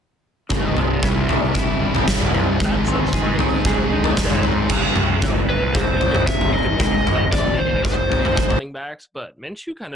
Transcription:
0.49 picked electric bass C1, clean electric guitar C2, distorted electric guitar C2 G2 C3, kick, floor tom
0.76 distorted electric guitar C2 G2 C3, clean electric guitar C3, floor tom
1.02 distorted electric guitar C2 G2 C3, picked electric bass C2, clean electric guitar E4, kick
1.27 distorted electric guitar C2 G2 C3, clean electric guitar G3, floor tom
1.42 picked electric bass C2
1.53 distorted electric guitar C2 G2 C3, clean electric guitar E4, kick, floor tom
1.79 picked electric bass G1, distorted electric guitar C2 G2 C3, clean electric guitar G3
1.95 floor tom
2.06 distorted electric guitar C2 G2 C3, clean electric guitar G2, kick, snare
2.21 picked electric bass C2, mid tom
2.32 distorted electric guitar C2 G2 C3, clean electric guitar C3, floor tom
2.59 picked electric bass G#1, distorted electric guitar G#2 D#3 G#3, clean electric guitar G#2, kick, floor tom
2.85 distorted electric guitar G#2 D#3 G#3, clean electric guitar C4, floor tom
3.12 distorted electric guitar G#2 D#3 G#3, picked electric bass G#2, clean electric guitar G#4, kick
3.38 distorted electric guitar G#2 D#3 G#3, clean electric guitar D#4, floor tom
3.52 picked electric bass G#2
3.65 distorted electric guitar G#2 D#3 G#3, clean electric guitar G#4, kick, floor tom
3.90 picked electric bass D#1, distorted electric guitar G#2 D#3 G#3, clean electric guitar D#4
4.04 floor tom
4.17 distorted electric guitar G#2 D#3 G#3, clean electric guitar G#3, kick, snare
4.30 picked electric bass G#2, mid tom
4.41 distorted electric guitar G#2 D#3 G#3, clean electric guitar C4, floor tom
4.67 clean electric guitar C2 G2 C3, picked electric bass C2, kick, floor tom, crash
4.95 clean electric guitar C2 G2, mid tom
5.21 picked electric bass G1, clean electric guitar C2 G2, kick, floor tom
5.49 clean electric guitar C2 G2, lead electric guitar B4
5.62 picked electric bass C2
5.74 clean electric guitar C2 G2, lead electric guitar C5, kick, floor tom, mid tom
6.00 clean electric guitar C2 G2, picked electric bass C2, floor tom
6.14 mid tom
6.26 clean electric guitar C2 G2 C3, lead electric guitar E5, kick
6.40 picked electric bass G1, floor tom
6.52 clean electric guitar C2 G2, lead electric guitar D#5
6.79 picked electric bass G#1, clean electric guitar G#2 D#3 G#3, kick, floor tom
7.06 clean electric guitar G#2 D#3, mid tom
7.32 picked electric bass G#1, clean electric guitar G#2 D#3, lead electric guitar D5, kick, floor tom
7.57 clean electric guitar G#2 D#3, lead electric guitar C5
7.73 picked electric bass G#1
7.84 clean electric guitar G#2 D#3, lead electric guitar C5, kick, floor tom, mid tom
8.09 picked electric bass G#1, clean electric guitar G#2 D#3, floor tom
8.25 mid tom
8.35 clean electric guitar G#2 D#3 G#3, kick
8.50 picked electric bass G#1, floor tom

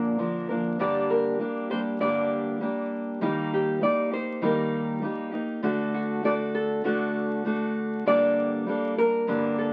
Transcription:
Already playing: steel-string acoustic guitar A#2 D3 F3 A#3 D4 A#4, nylon-string guitar D5
0.19 steel-string acoustic guitar F3 A#3 D4 A#4
0.49 steel-string acoustic guitar F3 A#3 D4 A#4
0.79 steel-string acoustic guitar G2 D3 G3 A#3 D4 G4, nylon-string guitar D5
1.10 nylon-string guitar A#4
1.39 steel-string acoustic guitar G3 A#3 D4 G4
1.70 steel-string acoustic guitar G3 A#3 D4 G4, nylon-string guitar C5
2.00 steel-string acoustic guitar G2 D3 G3 A#3 D4 G4, nylon-string guitar D5
2.60 steel-string acoustic guitar G3 A#3 D4 G4
3.21 steel-string acoustic guitar D#3 G3 A#3 D#4 G4
3.53 nylon-string guitar G4
3.81 steel-string acoustic guitar G3 A#3 D#4 G4, nylon-string guitar D5
4.11 steel-string acoustic guitar A#3 D#4 G4, nylon-string guitar C5
4.41 steel-string acoustic guitar D#3 G3 A#3 D#4 G4, nylon-string guitar A#4
5.02 steel-string acoustic guitar G3 A#3 D#4 G4
5.32 steel-string acoustic guitar A#3 D#4 G4
5.63 steel-string acoustic guitar D3 A3 D4 F#4 A4
5.94 nylon-string guitar F#4
6.23 steel-string acoustic guitar A3 D4 F#4 A4, nylon-string guitar D5
6.55 nylon-string guitar A4
6.84 steel-string acoustic guitar D3 A3 D4 F#4 A4
7.45 steel-string acoustic guitar A3 D4 F#4 A4
8.06 steel-string acoustic guitar G2 D3 G3 A#3 D4 A4, nylon-string guitar D5
8.66 steel-string acoustic guitar G3 A#3 D4 A4
8.97 steel-string acoustic guitar G3 A#3 D4, nylon-string guitar A#4
9.27 steel-string acoustic guitar G2 D3 G3 A#3 D4
9.58 nylon-string guitar A4

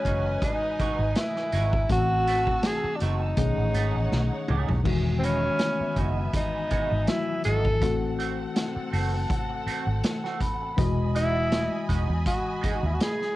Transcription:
Already playing: tine electric piano E3 G#3 F#4 D#5, tenor saxophone C#4, string section B4 D#5 G#5, vibraphone D#5
0.05 fingered electric bass F#1, clean electric guitar G#3 D#4 F#4, kick, closed hi-hat
0.27 muted clean electric guitar stroke
0.42 tenor saxophone D#4, muted clean electric guitar stroke, kick, closed hi-hat
0.63 muted clean electric guitar stroke
0.80 clean electric guitar G#3 D#4 F#4, muted fingered electric bass stroke, kick, closed hi-hat
0.99 fingered electric bass G#1, muted clean electric guitar stroke
1.15 tenor saxophone E4, muted clean electric guitar stroke, snare, closed hi-hat
1.36 muted clean electric guitar stroke, snare
1.52 fingered electric bass G#1, clean electric guitar G#3 D#4 F#4, closed hi-hat
1.73 muted clean electric guitar stroke, kick
1.88 fingered electric bass A1, tine electric piano E3 A3 C4 F#4, string section F#4 A5 E6, tenor saxophone F#4, kick, closed hi-hat
2.27 clean electric guitar A3 C4 F#4, closed hi-hat
2.47 kick
2.63 tenor saxophone G#4, muted clean electric guitar stroke, snare, closed hi-hat
2.84 muted fingered electric bass stroke, muted clean electric guitar stroke
2.96 tenor saxophone D4
3.00 fingered electric bass F#1, clean electric guitar A3 C4 F#4, tenor saxophone D#4, closed hi-hat
3.22 muted clean electric guitar stroke
3.36 fingered electric bass B1, tine electric piano D#3 A3 C#4 G#4, string section D#4 C#5 F#5, muted clean electric guitar stroke, kick, closed hi-hat
3.58 fingered electric bass A1, muted clean electric guitar stroke
3.74 fingered electric bass G#1, clean electric guitar A3 D#4 G#4, closed hi-hat
3.95 fingered electric bass A1, muted clean electric guitar stroke
4.12 fingered electric bass B1, muted clean electric guitar stroke, snare
4.32 muted clean electric guitar stroke
4.48 fingered electric bass C#2, clean electric guitar A3 D#4 G#4, mid tom
4.69 fingered electric bass B1, muted clean electric guitar stroke, floor tom
4.84 fingered electric bass E1, tine electric piano D#3 E3 G#3 F#4, string section B3 E5 G#5, kick, crash
5.19 tenor saxophone C4
5.23 clean electric guitar G#3 D#4 F#4, tenor saxophone C#4, vibraphone B5, closed hi-hat
5.59 muted clean electric guitar stroke, snare, closed hi-hat
5.80 muted fingered electric bass stroke, muted clean electric guitar stroke
5.96 fingered electric bass F#1, clean electric guitar G#3 D#4 F#4, kick, closed hi-hat
6.18 muted clean electric guitar stroke
6.33 tenor saxophone D#4, muted clean electric guitar stroke, kick, closed hi-hat
6.55 muted clean electric guitar stroke
6.70 clean electric guitar G#3 D#4 F#4, muted fingered electric bass stroke, kick, closed hi-hat
6.91 fingered electric bass G#1, muted clean electric guitar stroke
7.07 tine electric piano E3 F#3 E4 F#4, tenor saxophone E4, muted clean electric guitar stroke, snare, closed hi-hat
7.29 muted clean electric guitar stroke
7.44 fingered electric bass G#1, clean electric guitar G#3 D#4 F#4, tenor saxophone A4, closed hi-hat
7.65 muted clean electric guitar stroke, kick
7.80 fingered electric bass A1, tine electric piano E3 A3 C4 F#4, string section C4 A4 F#5, kick, closed hi-hat
8.18 clean electric guitar A3 C4 F#4, closed hi-hat
8.56 muted clean electric guitar stroke, snare, closed hi-hat
8.76 muted clean electric guitar stroke, muted fingered electric bass stroke
8.92 fingered electric bass F#1, clean electric guitar A3 C4 F#4, vibraphone A5, open hi-hat
9.13 muted clean electric guitar stroke
9.30 muted clean electric guitar stroke, kick, closed hi-hat
9.50 muted clean electric guitar stroke
9.66 clean electric guitar A3 C4 F#4, muted fingered electric bass stroke, closed hi-hat
9.87 fingered electric bass G#1, muted clean electric guitar stroke
10.04 muted clean electric guitar stroke, snare, closed hi-hat
10.24 clean electric guitar A3 C4 F#4, snare
10.41 vibraphone B5, muted clean electric guitar stroke, kick, closed hi-hat
10.62 muted clean electric guitar stroke
10.77 fingered electric bass E1, tine electric piano E3 G#3 F#4 D#5, string section D#5 G#5 B5, kick, closed hi-hat
11.15 clean electric guitar G#3 D#4 F#4, tenor saxophone E4, closed hi-hat
11.52 muted clean electric guitar stroke, snare, closed hi-hat
11.72 muted clean electric guitar stroke
11.89 fingered electric bass E1, clean electric guitar G#3 D#4 F#4, kick, closed hi-hat
12.09 fingered electric bass E2, muted clean electric guitar stroke
12.26 tenor saxophone F#4, muted clean electric guitar stroke, kick, closed hi-hat
12.46 muted clean electric guitar stroke
12.61 clean electric guitar G#3 D#4 F#4, tenor saxophone G#4, muted fingered electric bass stroke, kick, closed hi-hat
12.75 tenor saxophone F#4
12.82 fingered electric bass D#2, tenor saxophone E4, muted clean electric guitar stroke
12.94 tenor saxophone F#4
12.99 tenor saxophone G#4, muted clean electric guitar stroke, snare, closed hi-hat
13.19 muted clean electric guitar stroke, snare

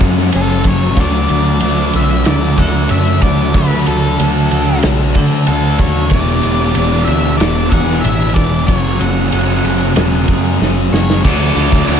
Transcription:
Already playing: distorted electric guitar F#2, clean electric guitar F#3 C#4, overdriven electric guitar F#3 A3 C#4 F#4
0.00 picked electric bass F#2, distorted electric guitar C#3 F#3, kick, ride
0.18 snare
0.32 picked electric bass F#1, distorted electric guitar F#2 C#3 F#3, clean electric guitar C#4, lead electric guitar A4, ride
0.64 picked electric bass F#1, clean electric guitar F#3, lead electric guitar C#5, kick, ride
0.97 picked electric bass D2, distorted electric guitar D3 A3, overdriven electric guitar D3 F#3 A3 D4 F#4, clean electric guitar F#3, lead electric guitar D5, kick, ride
1.01 distorted electric guitar D4
1.29 picked electric bass D2, ride
1.60 picked electric bass D2, distorted electric guitar D3 A3, ride
1.65 distorted electric guitar D4
1.93 picked electric bass B1, clean electric guitar F#3, lead electric guitar E5, ride
2.25 picked electric bass D2, distorted electric guitar D3 A3 D4, lead electric guitar D5, snare, ride
2.58 picked electric bass D2, distorted electric guitar D4, clean electric guitar A4, lead electric guitar F#5, kick, ride
2.62 distorted electric guitar A3
2.89 picked electric bass F#2, distorted electric guitar D3 A3, lead electric guitar E5, ride
2.94 distorted electric guitar D4
3.21 picked electric bass D2, clean electric guitar F#3, lead electric guitar D5, kick, ride
3.53 picked electric bass D2, distorted electric guitar D3 A3, clean electric guitar F#3, lead electric guitar B4, kick, ride
3.58 distorted electric guitar D4
3.86 picked electric bass D2, lead electric guitar A4, ride
4.19 picked electric bass D2, distorted electric guitar D3 A3 D4, ride
4.51 picked electric bass D2, clean electric guitar F#3, ride
4.82 picked electric bass B1, distorted electric guitar D3 A3 D4, snare, ride
5.15 picked electric bass D3, distorted electric guitar D4, clean electric guitar A4, kick, ride
5.20 distorted electric guitar A3
5.47 picked electric bass D2, distorted electric guitar D3 A3, lead electric guitar A4, ride
5.52 distorted electric guitar D4
5.78 picked electric bass D#2, clean electric guitar F#3, lead electric guitar C#5, kick, ride
6.10 picked electric bass E1, distorted electric guitar E2, clean electric guitar E3, overdriven electric guitar E3 B3 D4, lead electric guitar D5, kick, ride
6.14 distorted electric guitar B2 E3, overdriven electric guitar G#4
6.43 picked electric bass E1, ride
6.75 picked electric bass E1, distorted electric guitar E2 B2, clean electric guitar D4, ride
6.79 distorted electric guitar E3
7.05 picked electric bass D2, clean electric guitar E3, lead electric guitar E5, ride
7.38 picked electric bass E1, distorted electric guitar E2 B2, clean electric guitar D4, lead electric guitar D5, snare, ride
7.42 distorted electric guitar E3
7.69 picked electric bass E1, distorted electric guitar E3, clean electric guitar G#4, lead electric guitar F#5, kick, ride
7.73 distorted electric guitar B2
7.89 snare
8.01 picked electric bass A1, distorted electric guitar E2 B2, clean electric guitar D4, lead electric guitar E5, ride
8.05 distorted electric guitar E3
8.34 picked electric bass E1, clean electric guitar E3, lead electric guitar D5, kick, ride
8.66 picked electric bass F#1, distorted electric guitar F#2 C#3, overdriven electric guitar F#3 A3 C#4 F#4, clean electric guitar F#3, lead electric guitar C#5, kick, ride
8.70 distorted electric guitar F#3
8.99 picked electric bass F#1, lead electric guitar F#5, ride
9.30 picked electric bass F#1, distorted electric guitar F#2 C#3 F#3, clean electric guitar C#4, ride
9.64 picked electric bass F#1, clean electric guitar F#3, ride
9.95 picked electric bass E1, distorted electric guitar F#2 C#3 F#3, clean electric guitar C#4, snare, ride
10.25 picked electric bass F#2, distorted electric guitar C#3 F#3, kick, ride
10.30 clean electric guitar G#4
10.59 picked electric bass F#1, distorted electric guitar F#2 C#3 F#3, clean electric guitar C#4, snare
10.91 picked electric bass F#1, clean electric guitar F#3, lead electric guitar C#5, snare
11.10 snare
11.23 picked electric bass D2, distorted electric guitar D3 A3 D4, overdriven electric guitar D3 F#3 A3, clean electric guitar E3, lead electric guitar D5, kick, crash
11.27 overdriven electric guitar D4
11.55 picked electric bass D2, overdriven electric guitar D3 F#3 A3, clean electric guitar A3, ride
11.60 overdriven electric guitar D4
11.72 overdriven electric guitar A3 D4, distorted electric guitar D4, kick
11.76 overdriven electric guitar F#3, distorted electric guitar A3
11.87 picked electric bass D2, distorted electric guitar D3 A3, overdriven electric guitar D3 F#3, clean electric guitar F#4, lead electric guitar D5, ride, tambourine
11.92 overdriven electric guitar A3 D4, distorted electric guitar D4

